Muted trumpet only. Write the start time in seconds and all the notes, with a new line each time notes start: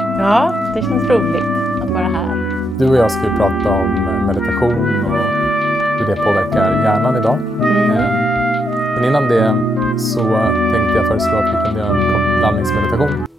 Already playing: E5
0.46 E5
0.81 D5
1.87 C#5
2.23 B4
2.94 G4
4.37 A#4
4.69 A#4
4.74 B4
5.08 D5
6.16 D5
6.51 E5
7.60 D#5
7.95 F5
8.67 D#5
9.76 C5
10.12 D5
11.18 E5
11.53 E5
11.89 D5
12.61 C5
12.96 B4
13.18 A4